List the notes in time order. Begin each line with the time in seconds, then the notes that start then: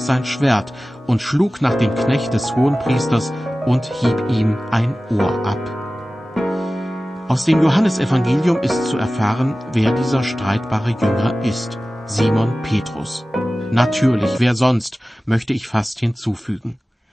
Already playing: B2 C#4 D#4 F#4 A#4
1.68 A#2 C#4 E4 G#4 C5
1.97 A#2 C#4 E4 G#4 C5
2.27 E5
2.44 G#5
2.57 F#5
2.73 E5
2.86 D#3 B3 C#4 G4 A4
2.93 A#4
3.46 C#5
3.62 D#5
3.91 B4
4.04 G#2 B3 D#4 F#4 A#4
5.19 G#2 B3 D#4 F#4 A#4
6.36 F#3 C#4 E4 G#4 A#4
7.52 F#3 C#4 E4 G#4 A#4
8.10 F#4
8.26 A#4
8.55 C#5
8.69 B2 C#4 D#4 F#4 A#4
9.85 B2 C#4 D#4 F#4 A#4
11.02 A#2 C#4 E4 G#4 C5
12.18 D#3 B3 C#4 G4 A#4
13.34 G#2 F#3 B3 B4
13.80 D#4 D#5
14.23 G#2 F#3 B3 C#4 C#5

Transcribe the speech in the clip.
sein Schwert und schlug nach dem Knecht des Hohenpriesters und hieb ihm ein Ohr ab. Aus dem Johannesevangelium ist zu erfahren, wer dieser streitbare Jünger ist, Simon Petrus. Natürlich, wer sonst, möchte ich fast hinzufügen.